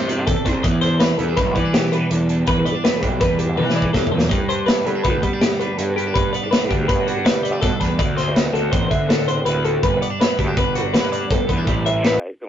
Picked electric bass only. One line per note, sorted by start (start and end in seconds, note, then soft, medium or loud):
0.00 0.22 C3 medium
0.27 0.35 E2 medium
0.46 0.61 C2 medium
0.65 1.11 E2 medium
1.19 1.35 E2 medium
1.38 1.53 B1 medium
1.56 2.03 E3 medium
2.11 2.42 E2 medium
2.48 2.63 E2 loud
3.03 3.19 B1 medium
3.21 3.60 E2 medium
3.58 3.89 E3 medium
3.94 4.02 G2 medium
4.13 4.29 E2 medium
4.31 4.78 G2 medium
4.86 5.02 G2 medium
5.05 5.20 D2 medium
5.23 5.70 G3 medium
5.79 6.10 G2 medium
6.16 6.31 G2 medium
6.71 6.86 D2 medium
6.89 7.26 G2 medium
7.26 7.57 G3 medium
7.62 7.70 B2 medium
7.81 7.96 E2 medium
8.00 8.46 D2 medium
8.53 8.69 D2 medium
8.73 8.88 A1 medium
8.91 9.38 D3 medium
9.46 9.77 D2 medium
9.83 9.99 G1 medium
10.39 10.54 D2 medium
10.57 10.96 G1 medium
10.94 11.25 G2 medium
11.31 11.38 B1 medium
11.49 11.65 E2 medium
11.67 12.14 A1 medium